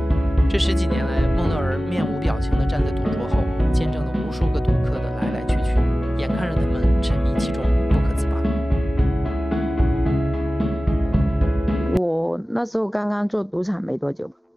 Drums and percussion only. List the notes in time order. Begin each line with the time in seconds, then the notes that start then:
0.11 kick, closed hi-hat
0.37 kick, closed hi-hat
0.51 snare
0.65 closed hi-hat
0.91 snare, closed hi-hat, tambourine
1.18 kick, closed hi-hat
1.44 closed hi-hat
1.72 closed hi-hat
1.98 snare, closed hi-hat, tambourine
2.26 kick, closed hi-hat
2.53 kick, closed hi-hat
2.79 kick, closed hi-hat
3.06 snare, closed hi-hat, tambourine
3.33 kick, open hi-hat
3.60 kick, closed hi-hat
3.88 closed hi-hat
4.14 snare, closed hi-hat, tambourine
4.41 kick, closed hi-hat
4.68 kick, closed hi-hat
4.96 closed hi-hat
5.22 snare, closed hi-hat, tambourine
5.48 kick, closed hi-hat
5.76 closed hi-hat
6.03 closed hi-hat
6.29 snare, closed hi-hat, tambourine
6.57 kick, closed hi-hat
6.83 kick, closed hi-hat
6.97 snare
7.11 kick, closed hi-hat
7.37 snare, closed hi-hat, tambourine
7.64 closed hi-hat
7.91 kick, closed hi-hat
8.19 closed hi-hat
8.45 snare, closed hi-hat, tambourine
8.72 kick, closed hi-hat
8.99 kick, closed hi-hat
9.26 closed hi-hat
9.52 snare, closed hi-hat, tambourine
9.78 kick, closed hi-hat
10.06 closed hi-hat
10.34 closed hi-hat
10.60 snare, closed hi-hat, tambourine
10.87 kick, closed hi-hat
11.14 kick, closed hi-hat
11.28 snare
11.41 kick, closed hi-hat
11.67 snare, closed hi-hat, tambourine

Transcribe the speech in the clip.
这十几年来，孟乐尔面无表情地站在赌桌后，见证了无数个赌客的来来去去。眼看着他们沉迷其中不可自拔。我那时候刚刚做赌场没多久，